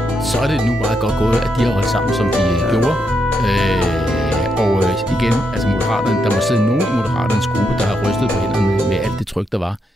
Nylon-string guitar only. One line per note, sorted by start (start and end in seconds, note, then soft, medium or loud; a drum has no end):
0.08 0.32 D3 medium
0.08 0.33 G#3 medium
0.08 0.33 B3 medium
0.08 0.32 E4 medium
0.32 1.32 E3 medium
0.32 1.32 G3 medium
0.32 1.33 C4 medium
0.32 1.33 E4 medium
1.33 muted nylon-string guitar stroke medium
1.57 1.81 D3 medium
1.57 1.82 G#3 medium
1.57 1.82 B3 medium
1.57 1.81 E4 medium
1.82 2.06 D3 soft
1.82 2.07 G#3 medium
1.82 2.06 B3 medium
1.82 2.05 E4 soft
2.07 2.31 D3 medium
2.07 2.32 G#3 medium
2.07 2.32 B3 medium
2.07 2.31 E4 medium
2.32 3.31 E3 medium
2.32 3.31 G3 medium
2.32 3.31 C4 medium
2.32 3.32 E4 medium
3.31 muted nylon-string guitar stroke medium
3.57 3.80 D3 medium
3.57 3.81 G#3 medium
3.57 3.81 B3 medium
3.57 3.81 E4 medium
3.81 4.05 D3 soft
3.81 4.06 G#3 soft
3.81 4.06 B3 medium
3.81 4.05 E4 medium
4.07 4.30 D3 medium
4.07 4.31 G#3 medium
4.07 4.31 B3 medium
4.07 4.30 E4 medium
4.31 5.31 E3 medium
4.31 5.30 G3 medium
4.31 5.31 C4 medium
4.31 5.31 E4 medium
5.31 muted nylon-string guitar stroke medium
5.55 5.79 D3 medium
5.55 5.80 G#3 medium
5.55 5.80 B3 medium
5.55 5.79 E4 medium
5.80 6.04 D3 soft
5.80 6.05 G#3 medium
5.80 6.05 B3 soft
5.80 6.04 E4 medium
6.05 6.29 D3 medium
6.05 6.30 G#3 medium
6.05 6.30 B3 medium
6.05 6.29 E4 medium
6.29 7.30 E3 medium
6.29 7.29 G3 medium
6.29 7.29 C4 medium
6.29 7.30 E4 medium
7.30 muted nylon-string guitar stroke medium
7.54 7.77 D3 medium
7.54 7.78 G#3 medium
7.54 7.79 B3 medium
7.54 7.78 E4 medium
7.79 8.03 D3 medium
7.79 8.04 G#3 medium
7.79 8.03 B3 medium
7.79 8.03 E4 medium
8.04 8.28 D3 medium
8.04 8.29 G#3 medium
8.04 8.28 B3 medium
8.04 8.28 E4 medium
8.29 9.22 E3 medium
8.29 9.22 G3 medium
8.29 9.22 C4 medium
8.29 9.22 E4 medium